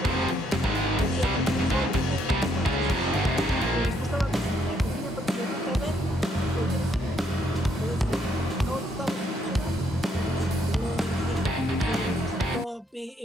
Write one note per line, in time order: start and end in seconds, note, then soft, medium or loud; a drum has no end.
0.05 0.27 F1 medium
0.05 0.28 F2 medium
0.05 0.28 C3 medium
0.05 0.29 F3 loud
0.05 kick loud
0.05 crash medium
0.28 muted picked electric bass stroke soft
0.28 muted distorted electric guitar stroke medium
0.28 crash medium
0.51 0.63 F1 medium
0.51 0.63 F2 medium
0.51 0.64 C3 medium
0.51 snare loud
0.51 crash medium
0.64 0.97 G#1 medium
0.64 0.99 G#2 medium
0.64 0.99 D#3 loud
0.64 1.00 G#3 loud
0.64 kick loud
0.75 crash medium
0.99 1.22 F1 medium
0.99 1.19 F2 medium
0.99 1.19 C3 medium
0.99 kick medium
0.99 crash medium
1.22 1.35 C2 medium
1.22 1.34 C3 medium
1.22 1.35 G3 loud
1.22 kick loud
1.22 crash medium
1.35 1.46 F1 medium
1.35 1.46 F2 medium
1.35 1.47 C3 medium
1.46 1.58 F1 medium
1.46 1.57 F2 medium
1.46 1.58 C3 medium
1.46 snare loud
1.46 crash medium
1.58 1.69 F1 medium
1.58 1.71 F2 medium
1.58 1.71 C3 medium
1.58 snare soft
1.70 1.82 C#2 medium
1.70 1.82 C#3 medium
1.70 1.83 G#3 loud
1.70 kick loud
1.70 crash medium
1.83 muted distorted electric guitar stroke medium
1.83 muted picked electric bass stroke soft
1.93 2.17 F1 medium
1.93 2.14 F2 medium
1.93 2.14 C3 medium
1.93 kick medium
1.93 crash medium
2.18 crash medium
2.29 2.42 C2 medium
2.29 2.41 C3 medium
2.29 2.42 G3 loud
2.29 kick loud
2.42 2.65 F1 medium
2.42 2.61 F2 medium
2.42 2.61 C3 medium
2.42 snare loud
2.42 crash medium
2.65 2.88 C#2 medium
2.65 2.89 C#3 medium
2.65 2.89 G#3 loud
2.65 2.89 C#4 medium
2.65 kick loud
2.65 crash medium
2.89 3.12 F1 medium
2.89 3.13 F2 medium
2.89 3.13 C3 medium
2.89 3.13 F3 loud
2.89 kick loud
2.89 crash medium
3.13 3.25 G1 medium
3.13 3.25 G2 medium
3.13 3.25 D3 loud
3.13 crash medium
3.25 3.37 F1 medium
3.25 3.37 F2 medium
3.25 3.37 C3 loud
3.25 kick loud
3.25 snare soft
3.37 3.48 G#1 medium
3.37 3.49 G#2 medium
3.37 3.49 D#3 loud
3.37 snare loud
3.37 crash medium
3.49 3.60 F1 loud
3.49 3.61 F2 medium
3.49 3.61 C3 medium
3.49 kick loud
3.49 snare soft
3.61 3.84 A#1 medium
3.61 3.84 A#2 medium
3.61 3.85 F3 medium
3.61 3.85 A#3 loud
3.61 crash medium
3.85 3.96 F1 medium
3.85 kick medium
3.85 open hi-hat soft
3.97 4.08 F1 medium
4.09 4.20 F1 medium
4.20 4.32 G#1 medium
4.20 kick medium
4.33 4.44 A#1 medium
4.33 snare medium
4.33 open hi-hat soft
4.45 4.67 F1 medium
4.80 4.91 F1 medium
4.80 kick medium
4.80 open hi-hat medium
5.27 snare loud
5.27 open hi-hat medium
5.75 kick medium
5.75 open hi-hat medium
5.87 5.98 F1 medium
5.99 6.10 F1 medium
6.10 6.22 F1 medium
6.22 muted picked electric bass stroke soft
6.22 snare loud
6.22 open hi-hat medium
6.35 6.45 F1 medium
6.46 6.57 F1 medium
6.58 6.81 F1 medium
6.70 open hi-hat medium
6.82 6.93 F1 medium
6.94 7.05 C2 medium
6.94 kick loud
7.06 7.17 F1 medium
7.17 7.29 F1 medium
7.17 snare loud
7.17 open hi-hat soft
7.30 7.41 F1 medium
7.42 7.53 F1 medium
7.53 7.64 F1 medium
7.53 snare soft
7.65 7.76 F1 medium
7.65 kick medium
7.65 open hi-hat soft
7.77 7.88 F1 medium
7.89 8.00 F1 medium
8.01 8.12 G#1 medium
8.01 kick loud
8.12 8.24 A#1 medium
8.12 snare loud
8.12 open hi-hat soft
8.24 8.47 F1 medium
8.49 snare soft
8.60 8.71 F1 medium
8.60 kick loud
8.60 open hi-hat medium
9.07 snare loud
9.07 open hi-hat medium
9.55 kick loud
9.55 open hi-hat medium
9.67 9.78 F1 medium
9.79 9.90 F1 medium
9.91 10.02 F1 medium
10.02 muted picked electric bass stroke soft
10.02 snare loud
10.02 open hi-hat medium
10.14 10.25 F1 medium
10.26 10.37 F1 medium
10.38 10.60 F1 medium
10.38 snare soft
10.51 open hi-hat medium
10.62 10.73 F1 medium
10.74 10.85 C2 medium
10.74 kick medium
10.85 10.97 F1 medium
10.97 11.09 F1 medium
10.97 snare loud
10.97 open hi-hat medium
11.10 11.21 F1 medium
11.22 11.32 F1 medium
11.33 11.45 F1 medium
11.33 snare soft
11.45 11.56 F1 medium
11.45 11.56 F2 medium
11.45 11.57 C3 loud
11.45 kick medium
11.45 open hi-hat soft
11.56 11.68 F1 medium
11.56 11.68 F2 medium
11.56 11.68 C3 medium
11.69 11.80 F1 medium
11.69 11.81 F2 medium
11.69 11.81 C3 medium
11.81 11.91 G#1 medium
11.81 11.93 G#2 medium
11.81 11.93 D#3 medium
11.81 kick loud
11.92 12.04 A#1 medium
11.92 12.04 A#2 medium
11.92 12.05 F3 medium
11.92 snare loud
11.92 open hi-hat soft
12.04 12.27 F1 medium
12.04 12.24 F2 medium
12.04 12.24 C3 medium
12.40 12.52 F1 medium
12.40 12.52 F2 medium
12.40 12.52 C3 medium
12.40 kick loud
12.40 open hi-hat medium